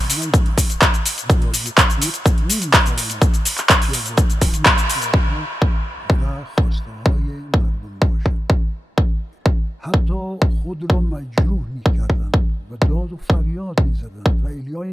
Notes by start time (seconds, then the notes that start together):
0.10 open hi-hat, shaker
0.22 closed hi-hat, shaker
0.34 kick, closed hi-hat, shaker
0.46 closed hi-hat
0.58 kick, open hi-hat, shaker
0.70 closed hi-hat, shaker
0.82 kick, clap, closed hi-hat, shaker
0.94 closed hi-hat, shaker
1.06 open hi-hat, shaker
1.18 closed hi-hat, shaker
1.30 kick, closed hi-hat, shaker
1.42 closed hi-hat
1.54 open hi-hat, shaker
1.66 closed hi-hat, shaker
1.78 kick, clap, closed hi-hat, shaker
1.90 closed hi-hat, shaker
2.02 open hi-hat, shaker
2.14 closed hi-hat, shaker
2.26 kick, closed hi-hat, shaker
2.38 closed hi-hat
2.50 open hi-hat, shaker
2.62 closed hi-hat, shaker
2.74 kick, clap, closed hi-hat, shaker
2.86 closed hi-hat, shaker
2.98 open hi-hat, shaker
3.10 closed hi-hat, shaker
3.22 kick, closed hi-hat, shaker
3.34 closed hi-hat, shaker
3.45 open hi-hat, shaker
3.58 clap, closed hi-hat, shaker
3.69 kick, clap, closed hi-hat, shaker
3.82 open hi-hat, shaker
3.93 open hi-hat, shaker
4.06 closed hi-hat, shaker
4.17 kick, closed hi-hat, shaker
4.30 closed hi-hat, shaker
4.41 kick, open hi-hat, shaker
4.54 closed hi-hat, shaker
4.66 kick, clap, closed hi-hat, shaker
4.78 closed hi-hat, shaker
4.90 open hi-hat, shaker
5.02 closed hi-hat, shaker
5.14 kick
5.62 kick
6.10 kick
6.58 kick
7.06 kick
7.54 kick
8.02 kick
8.26 kick
8.50 kick
8.98 kick
9.46 kick
9.94 kick
10.42 kick
10.90 kick
11.38 kick
11.86 kick
12.10 kick
12.34 kick
12.82 kick
13.30 kick
13.78 kick
14.26 kick